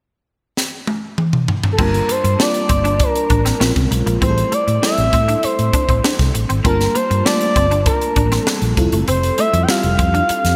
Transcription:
0.57 snare
0.87 high tom
1.18 mid tom
1.33 mid tom
1.48 floor tom
1.64 floor tom
1.72 analog synth lead A4
1.78 fretless electric bass G1, fm electric piano G3 A#3 D4 F4 A5, clean electric guitar C4, analog synth lead A#4, kick, crash
1.94 closed hi-hat
2.09 clean electric guitar A#3, analog synth lead C5, closed hi-hat
2.24 fretless electric bass G2, muted clean electric guitar stroke, closed hi-hat
2.39 fm electric piano G3 A#3 D4 F4 A5, analog synth lead D5, muted clean electric guitar stroke, snare
2.54 closed hi-hat
2.69 fretless electric bass G1, clean electric guitar C4, kick, closed hi-hat
2.84 clean electric guitar D4, closed hi-hat
3.00 analog synth lead A#4, muted clean electric guitar stroke, kick, closed hi-hat
3.16 closed hi-hat
3.30 fretless electric bass A1, clean electric guitar D4, kick, closed hi-hat
3.45 clean electric guitar C4, snare, closed hi-hat
3.60 fretless electric bass A#1, fm electric piano G#3 C4 C#4 F4 A#4, clean electric guitar C#4, snare
3.76 fretless electric bass C2, kick, closed hi-hat
3.91 fretless electric bass B1, muted clean electric guitar stroke, closed hi-hat
4.06 fretless electric bass A#1, clean electric guitar A#3, closed hi-hat
4.21 fretless electric bass A1, fm electric piano G3 A3 C4 E4 G#4, clean electric guitar C4, analog synth lead C5, kick, closed hi-hat
4.29 fm electric piano A4
4.38 closed hi-hat
4.52 clean electric guitar A3, analog synth lead D5, closed hi-hat
4.67 fretless electric bass A2, muted clean electric guitar stroke, closed hi-hat
4.82 fm electric piano G3 A3 C4 E4 A4, analog synth lead E5, muted clean electric guitar stroke, snare
4.98 fretless electric bass A1, closed hi-hat
5.13 fretless electric bass A2, clean electric guitar C4, kick, closed hi-hat
5.28 clean electric guitar D4, closed hi-hat
5.43 analog synth lead C5, muted clean electric guitar stroke, muted fretless electric bass stroke, closed hi-hat
5.59 fretless electric bass A2, closed hi-hat
5.73 clean electric guitar D4, kick, closed hi-hat
5.88 fretless electric bass A1, clean electric guitar C4, kick, closed hi-hat
6.04 clean electric guitar D4, snare
6.19 fretless electric bass C2, kick, snare, closed hi-hat
6.34 fretless electric bass A1, muted clean electric guitar stroke, closed hi-hat
6.49 fretless electric bass G#1, clean electric guitar C4, closed hi-hat
6.64 fretless electric bass G1, fm electric piano G3 A#3 D4 F4 A5, clean electric guitar C4, analog synth lead A#4, kick, closed hi-hat
6.80 snare, closed hi-hat
6.95 clean electric guitar A#3, analog synth lead C5, closed hi-hat
7.10 fretless electric bass G2, muted clean electric guitar stroke, closed hi-hat
7.25 fm electric piano G3 A3 D4 F4 A5, analog synth lead D5, muted clean electric guitar stroke, snare
7.32 fm electric piano A#3
7.41 closed hi-hat
7.56 fretless electric bass G1, clean electric guitar C4, kick, closed hi-hat
7.71 clean electric guitar D4, closed hi-hat
7.86 analog synth lead A#4, muted clean electric guitar stroke, kick, closed hi-hat
8.01 closed hi-hat
8.16 fretless electric bass A1, clean electric guitar D4, kick, closed hi-hat
8.32 clean electric guitar C4, snare, closed hi-hat
8.45 clean electric guitar D4, analog synth lead A4, snare
8.62 fretless electric bass A#1, closed hi-hat
8.77 fretless electric bass F1, fm electric piano G3 C4 E4 F4 A4, muted clean electric guitar stroke, kick, closed hi-hat
8.92 fretless electric bass F#1, clean electric guitar A3, closed hi-hat
9.08 fretless electric bass F1, clean electric guitar C4, analog synth lead C5, closed hi-hat
9.23 closed hi-hat
9.38 clean electric guitar A3, analog synth lead E5, closed hi-hat
9.53 fretless electric bass F2, muted clean electric guitar stroke, closed hi-hat
9.63 analog synth lead G5
9.68 fm electric piano G3 C4 F4 G4 A4, analog synth lead F5, muted clean electric guitar stroke, snare
9.83 fretless electric bass F1, closed hi-hat
9.99 fretless electric bass F2, clean electric guitar C4, kick, closed hi-hat
10.14 clean electric guitar D4, closed hi-hat
10.29 muted clean electric guitar stroke, muted fretless electric bass stroke, closed hi-hat
10.45 fretless electric bass F2, snare, closed hi-hat

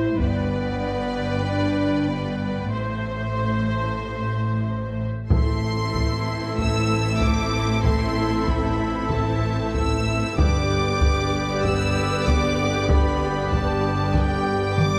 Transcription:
Already playing: double bass section A1, cello section A2, french horn section E4, viola section C5, violin section C5 E5
0.18 double bass section G1, cello section G2, french horn section B3, viola section B4, violin section D5 G5, taiko
1.44 french horn section D4
2.09 french horn section B3
2.72 double bass section A1, cello section A2, french horn section A3, viola section C5, violin section C5 E5
5.29 double bass section A1, cello section A2, timpani A2, trombone section E3 A3, woodwind section A3 E4 A4 E5, viola section C4 E4, french horn section C4 E4, trumpet section A4, violin section A4 E5 C6, taiko
5.95 taiko
6.58 violin section E6, taiko
7.21 violin section D6, taiko
7.84 violin section C6, taiko
8.47 violin section B5, taiko
9.10 violin section A5, taiko
9.74 violin section E6, taiko
10.37 double bass section G1, cello section G2, trombone section D3 G3, viola section B3 G4, french horn section B3 G4, woodwind section B3 D4 G4 G5, violin section B4 D5 D6, trumpet section D5, taiko
11.01 taiko
11.64 violin section E6, taiko
12.26 violin section D6, taiko
12.89 violin section B5, taiko
13.52 violin section A5, taiko
14.14 violin section G5, taiko
14.78 violin section D6, taiko mid

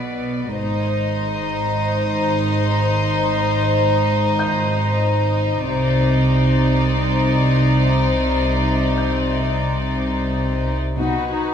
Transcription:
Already playing: double bass section B1, cello section B2, violin section B3 B4 D5
0.55 double bass section G#1, cello section G#2, violin section D#4 C5 D#5 D#6
1.19 violin section C6
4.39 grand piano G6
5.68 double bass section C2, cello section C3, violin section D#4 C5 D5
8.98 grand piano G6
10.97 double bass section B1, cello section B2, viola section D#4, violin section F#4 B4 F#6 G#6
11.30 viola section D#4, violin section F#4 B4

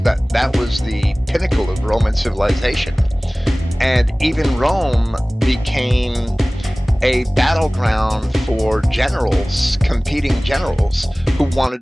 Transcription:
0.05 fingered electric bass B1, kick, closed hi-hat
0.18 fingered electric bass B1, closed hi-hat
0.30 fingered electric bass B1, closed hi-hat
0.42 fingered electric bass B1, snare, closed hi-hat
0.54 fingered electric bass B1, kick, snare, clap, closed hi-hat
0.66 fingered electric bass B1, closed hi-hat
0.79 fingered electric bass B1, closed hi-hat
0.91 fingered electric bass B1, closed hi-hat
1.03 fingered electric bass B1, kick, closed hi-hat
1.15 fingered electric bass B1, closed hi-hat
1.27 fingered electric bass B1, closed hi-hat
1.40 fingered electric bass B1, closed hi-hat
1.52 fingered electric bass F#1, kick, snare, clap, closed hi-hat
1.64 fingered electric bass F#1, closed hi-hat
1.76 fingered electric bass B1, closed hi-hat
1.88 fingered electric bass F#1, closed hi-hat
2.01 fingered electric bass E1, kick, closed hi-hat
2.13 fingered electric bass E1, closed hi-hat
2.25 fingered electric bass E1, closed hi-hat
2.37 fingered electric bass E1, closed hi-hat
2.49 fingered electric bass E1, kick, snare, clap, closed hi-hat
2.61 fingered electric bass E1, closed hi-hat
2.74 fingered electric bass E1, clap, closed hi-hat
2.86 fingered electric bass E1, closed hi-hat
2.98 fingered electric bass E1, kick, closed hi-hat
3.10 fingered electric bass E1, closed hi-hat
3.22 fingered electric bass E1, closed hi-hat
3.35 fingered electric bass E1, closed hi-hat
3.47 fingered electric bass E2, kick, snare, clap, closed hi-hat
3.59 fingered electric bass E2, closed hi-hat
3.71 fingered electric bass E1, closed hi-hat
3.83 fingered electric bass E2, closed hi-hat
3.96 fingered electric bass A1, kick, closed hi-hat
4.08 fingered electric bass A1, closed hi-hat
4.20 fingered electric bass A1, closed hi-hat
4.32 fingered electric bass A1, snare, closed hi-hat
4.44 fingered electric bass A1, kick, snare, clap, closed hi-hat
4.57 fingered electric bass A1, closed hi-hat
4.69 fingered electric bass A1, closed hi-hat
4.81 fingered electric bass A1, closed hi-hat
4.93 fingered electric bass A1, kick, closed hi-hat
5.05 fingered electric bass A1, closed hi-hat
5.18 fingered electric bass A1, closed hi-hat
5.30 fingered electric bass A2, closed hi-hat
5.42 fingered electric bass A1, kick, snare, clap, closed hi-hat
5.54 fingered electric bass A1, closed hi-hat
5.66 fingered electric bass A1, closed hi-hat
5.78 fingered electric bass A2, closed hi-hat
5.91 fingered electric bass F#1, kick, closed hi-hat, cabasa
6.03 fingered electric bass F#1, closed hi-hat, cabasa
6.15 fingered electric bass F#1, closed hi-hat, cabasa
6.27 fingered electric bass F#1, closed hi-hat, cabasa
6.40 fingered electric bass F#1, kick, snare, clap, closed hi-hat, cabasa
6.52 fingered electric bass F#1, closed hi-hat
6.64 fingered electric bass F#1, clap, closed hi-hat, cabasa
6.76 fingered electric bass F#1, closed hi-hat, cabasa
6.88 fingered electric bass F#1, kick, closed hi-hat, cabasa
7.00 fingered electric bass F#1, closed hi-hat
7.13 fingered electric bass F#1, closed hi-hat, cabasa
7.25 fingered electric bass F#1, closed hi-hat, cabasa
7.37 fingered electric bass F#2, kick, snare, clap, closed hi-hat, cabasa
7.49 fingered electric bass F#2, closed hi-hat
7.61 fingered electric bass F#1, closed hi-hat, cabasa
7.74 fingered electric bass F#2, closed hi-hat, cabasa
7.86 fingered electric bass B1, kick, closed hi-hat, cabasa
7.98 fingered electric bass B1, closed hi-hat, cabasa
8.10 fingered electric bass B1, closed hi-hat, cabasa
8.22 fingered electric bass B1, snare, closed hi-hat, cabasa
8.35 fingered electric bass B1, kick, snare, clap, closed hi-hat, cabasa
8.47 fingered electric bass B1, closed hi-hat
8.59 fingered electric bass B1, closed hi-hat, cabasa
8.71 fingered electric bass B1, closed hi-hat, cabasa
8.83 fingered electric bass B1, kick, closed hi-hat, cabasa
8.96 fingered electric bass B1, closed hi-hat
9.08 fingered electric bass B1, closed hi-hat, cabasa
9.20 fingered electric bass B1, closed hi-hat, cabasa
9.32 fingered electric bass F#1, kick, snare, clap, closed hi-hat, cabasa
9.44 fingered electric bass F#1, closed hi-hat
9.57 fingered electric bass B1, closed hi-hat, cabasa
9.69 fingered electric bass F#1, closed hi-hat, cabasa
9.81 fingered electric bass E1, kick, closed hi-hat, cabasa
9.93 fingered electric bass E1, closed hi-hat, cabasa
10.05 fingered electric bass E1, closed hi-hat, cabasa
10.18 fingered electric bass E1, closed hi-hat, cabasa
10.30 fingered electric bass E1, kick, snare, clap, closed hi-hat, cabasa
10.42 fingered electric bass E1, closed hi-hat
10.54 fingered electric bass E1, clap, closed hi-hat, cabasa
10.66 fingered electric bass E1, closed hi-hat, cabasa
10.79 fingered electric bass E1, kick, closed hi-hat, cabasa
10.91 fingered electric bass E1, closed hi-hat
11.03 fingered electric bass E1, closed hi-hat, cabasa
11.15 fingered electric bass E1, closed hi-hat, cabasa
11.27 fingered electric bass E2, kick, snare, clap, closed hi-hat, cabasa
11.39 fingered electric bass E2, closed hi-hat
11.52 fingered electric bass E1, closed hi-hat, cabasa
11.64 fingered electric bass E2, closed hi-hat, cabasa

